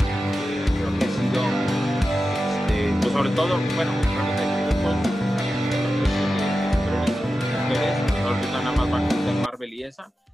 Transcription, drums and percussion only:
0.00 kick, ride
0.33 ride
0.67 kick, ride
1.01 snare, ride
1.34 ride
1.68 ride
2.02 kick, ride
2.35 ride
2.68 kick, ride
3.02 snare, ride
3.36 ride
3.70 ride
4.03 kick, ride
4.37 ride
4.71 kick, ride
5.04 snare, ride
5.38 ride
5.71 ride
6.05 kick, crash
6.39 ride
6.73 kick, ride
7.07 snare, ride
7.41 ride
7.75 ride
8.08 kick, ride
8.43 ride
8.76 kick, ride
9.10 snare, ride

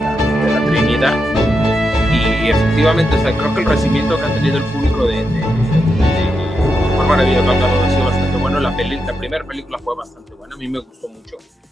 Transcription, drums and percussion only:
0.19 taiko
0.63 taiko mid
0.77 taiko
1.35 taiko
1.51 taiko mid
1.94 taiko
2.09 taiko mid
2.52 taiko
2.96 taiko mid
3.10 taiko
3.67 taiko
3.82 taiko mid
4.26 taiko
4.40 taiko mid
4.84 taiko
5.27 taiko mid
5.42 taiko low-mid
5.56 taiko low-mid
5.71 taiko mid
5.85 taiko low
6.00 taiko, tam-tam
6.58 taiko, tam-tam

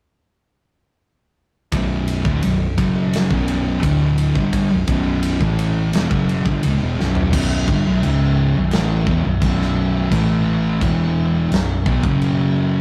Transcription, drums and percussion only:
1.72 kick, ride
2.08 ride
2.25 kick
2.43 ride
2.78 kick, ride
3.13 snare, ride
3.31 kick
3.48 ride
3.83 kick, ride
4.18 ride
4.35 kick
4.53 kick, ride
4.88 kick, ride
5.23 ride
5.41 kick
5.59 ride
5.93 snare, ride
6.11 kick
6.29 ride
6.46 kick
6.63 ride
7.01 snare
7.15 floor tom
7.33 kick, crash
7.68 kick
8.03 crash
8.71 snare, crash
9.07 kick
9.42 kick, crash
9.62 snare
10.12 kick, crash
10.81 kick, crash
11.52 snare, crash
11.86 kick
12.03 kick
12.22 crash

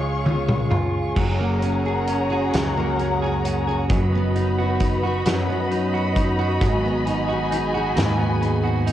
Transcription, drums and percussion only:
0.26 high tom
0.49 mid tom
0.71 mid tom
1.16 kick, crash
1.62 closed hi-hat
2.07 closed hi-hat
2.53 snare, closed hi-hat
2.99 closed hi-hat
3.45 closed hi-hat
3.90 kick, closed hi-hat
4.36 closed hi-hat
4.80 kick, closed hi-hat
5.26 snare, closed hi-hat
5.71 closed hi-hat
6.16 kick, closed hi-hat
6.61 kick, closed hi-hat
7.07 closed hi-hat
7.52 closed hi-hat
7.97 snare, closed hi-hat
8.42 closed hi-hat
8.87 closed hi-hat

